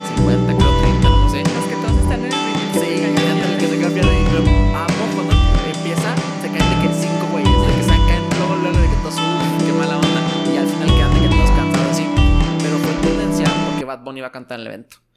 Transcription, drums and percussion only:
0.17 ride
0.60 kick, ride
0.83 snare
1.02 kick, ride
1.45 snare, ride
1.88 kick, ride
2.31 ride
2.55 snare
2.74 ride
2.97 ride
3.17 snare, ride
3.41 snare
3.60 ride
3.83 ride
4.03 kick, ride
4.26 snare
4.45 kick, ride
4.88 snare, ride
5.12 ride
5.31 kick, ride
5.55 snare
5.74 ride
5.98 snare
6.17 snare, ride
6.60 snare, ride
7.02 ride
7.45 kick, ride
7.69 snare
7.88 kick, ride
8.31 snare, ride
8.74 kick, ride
9.17 ride
9.40 snare
9.59 ride
9.83 ride
10.03 snare, ride
10.26 snare
10.45 ride
10.69 ride
10.88 kick, ride
11.12 snare
11.31 kick, ride
11.74 snare, ride
11.97 ride
12.17 kick, ride
12.41 snare
12.60 ride
12.84 snare
13.03 snare, ride
13.45 snare, ride

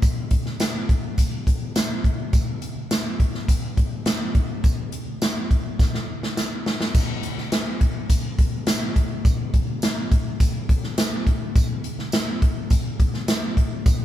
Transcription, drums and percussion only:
0.02 kick, closed hi-hat, tambourine
0.31 kick, closed hi-hat
0.46 snare
0.60 snare, closed hi-hat, tambourine
0.89 kick, closed hi-hat
1.18 kick, closed hi-hat, tambourine
1.47 kick, closed hi-hat
1.76 snare, closed hi-hat, tambourine
2.04 kick, closed hi-hat
2.33 kick, closed hi-hat, tambourine
2.62 closed hi-hat
2.91 snare, closed hi-hat, tambourine
3.20 kick, closed hi-hat
3.34 snare
3.48 kick, closed hi-hat, tambourine
3.77 kick, closed hi-hat
4.06 snare, closed hi-hat, tambourine
4.35 kick, closed hi-hat
4.64 kick, closed hi-hat, tambourine
4.92 closed hi-hat
5.22 snare, closed hi-hat, tambourine
5.51 kick, closed hi-hat
5.79 kick, snare, tambourine
5.94 snare
6.23 snare
6.37 snare, tambourine
6.66 snare
6.81 snare
6.95 kick, crash, tambourine
7.23 closed hi-hat
7.38 snare
7.52 snare, closed hi-hat, tambourine
7.81 kick, closed hi-hat
8.10 kick, closed hi-hat, tambourine
8.39 kick, closed hi-hat
8.67 snare, closed hi-hat, tambourine
8.96 kick, closed hi-hat
9.25 kick, closed hi-hat, tambourine
9.54 kick, closed hi-hat
9.82 snare, closed hi-hat, tambourine
10.12 kick, closed hi-hat
10.40 kick, closed hi-hat, tambourine
10.69 kick, closed hi-hat
10.84 snare
10.98 snare, closed hi-hat, tambourine
11.27 kick, closed hi-hat
11.55 kick, closed hi-hat, tambourine
11.84 closed hi-hat
11.99 snare
12.12 snare, closed hi-hat, tambourine
12.42 kick, closed hi-hat
12.70 kick, closed hi-hat, tambourine
13.00 kick, closed hi-hat
13.14 snare
13.28 snare, closed hi-hat, tambourine
13.57 kick, closed hi-hat
13.86 kick, closed hi-hat, tambourine

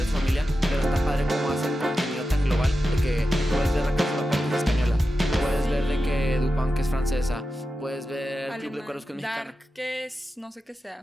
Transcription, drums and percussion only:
0.15 snare, shaker
0.28 kick, ride, shaker
0.48 ride, low conga, shaker
0.62 snare, ride, shaker
0.82 ride, shaker
0.96 kick, ride, shaker
1.17 shaker
1.30 ride, shaker
1.49 low conga, shaker
1.63 ride, shaker
1.83 shaker
1.97 snare, ride, shaker
2.17 shaker
2.30 ride, shaker
2.51 snare, low conga, shaker
2.64 kick, ride, shaker
2.84 snare, shaker
2.98 kick, ride, shaker
3.18 low conga, shaker
3.31 snare, open hi-hat, shaker
3.50 snare, shaker
3.65 kick, ride, shaker
3.84 ride, shaker
3.98 snare, ride, shaker
4.18 ride, shaker
4.32 snare, ride, low conga, shaker
4.53 snare, shaker
4.66 snare, ride, shaker
4.85 ride, low conga, shaker
5.00 kick, ride, shaker
5.19 snare, ride, shaker
5.33 kick, snare, clap

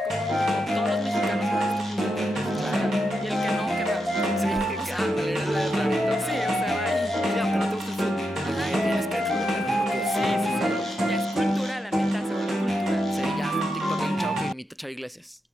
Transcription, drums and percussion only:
0.10 high bongo, high conga, high timbale, long guiro, maracas
0.29 high conga
0.48 high bongo, high conga, high timbale, low timbale, short guiro, maracas
0.66 high conga, short guiro, maracas
0.85 high bongo, high conga, high timbale, long guiro, maracas
1.04 high conga
1.23 high bongo, low bongo, high conga, high timbale, low timbale, short guiro, maracas
1.41 short guiro, maracas
1.60 high bongo, high conga, high timbale, long guiro, maracas
1.79 high conga, high timbale, maracas
1.98 high bongo, high conga, low timbale, short guiro, maracas
2.17 high bongo, short guiro, maracas
2.35 high bongo, high conga, low conga, high timbale, long guiro, maracas
2.54 high bongo, high conga
2.73 high bongo, low bongo, high conga, high timbale, low timbale, short guiro, maracas
2.92 high bongo, high conga, high timbale, short guiro, maracas
3.10 high bongo, high timbale, long guiro, maracas
3.30 high conga, maracas
3.48 high bongo, high conga, high timbale, low timbale, short guiro, maracas
3.67 high conga, short guiro, maracas
3.86 high bongo, high conga, high timbale, long guiro, maracas
4.05 high conga, maracas
4.23 high bongo, low bongo, high conga, high timbale, low timbale, short guiro, maracas
4.42 high conga, short guiro, maracas
4.61 high bongo, high conga, high timbale, long guiro, maracas
4.79 high conga, high timbale, maracas
4.98 high bongo, high conga, low timbale, short guiro, maracas
5.17 high bongo, high conga, short guiro, maracas
5.35 high bongo, high conga, low conga, high timbale, long guiro, maracas
5.55 high bongo, high conga, low conga
5.73 high bongo, low bongo, high conga, high timbale, low timbale, short guiro, maracas
5.92 high bongo, high conga, high timbale, short guiro, maracas
6.11 high bongo, high conga, high timbale, long guiro, maracas
6.30 high conga
6.48 high bongo, high conga, high timbale, low timbale, short guiro, maracas
6.67 high conga, short guiro, maracas
6.86 high bongo, high conga, high timbale, long guiro, maracas
7.05 high conga, maracas
7.23 high bongo, low bongo, high conga, high timbale, low timbale, short guiro, maracas
7.42 high conga, short guiro, maracas
7.61 high bongo, high timbale, long guiro, maracas
7.80 high conga, high timbale, maracas
7.98 high bongo, high conga, low timbale, short guiro, maracas
8.17 high bongo, high conga, short guiro, maracas
8.36 high bongo, high conga, low conga, high timbale, long guiro, maracas
8.55 high bongo, high conga, low conga
8.73 high bongo, low bongo, high conga, high timbale, low timbale, short guiro, maracas
8.92 high bongo, high conga, high timbale, short guiro, maracas
9.11 high bongo, high timbale, long guiro, maracas
9.31 high conga
9.48 high bongo, high conga, high timbale, low timbale, short guiro, maracas
9.67 high conga, short guiro, maracas
9.86 high bongo, high conga, high timbale, long guiro, maracas
10.05 high conga, maracas
10.24 high bongo, low bongo, high conga, high timbale, low timbale, short guiro, maracas
10.42 high conga, short guiro, maracas
10.61 low bongo, high conga, high timbale, long guiro, maracas
10.98 low bongo, high conga, high timbale, long guiro, maracas
11.36 low bongo, high conga, high timbale, long guiro, maracas
11.92 low bongo, high conga, high timbale, long guiro, maracas
12.11 high conga, high timbale, long guiro, maracas
12.30 high conga
12.49 high conga, high timbale, low timbale, short guiro, maracas
12.68 high conga, short guiro, maracas
12.86 high conga, high timbale, long guiro, maracas
13.06 high conga
13.23 high conga, high timbale, low timbale, short guiro, maracas
13.43 high conga, short guiro, maracas
13.61 high timbale, long guiro, maracas
13.80 high conga, high timbale
13.99 high conga, low timbale, short guiro, maracas
14.18 short guiro, maracas
14.36 high conga, low conga, high timbale, long guiro, maracas

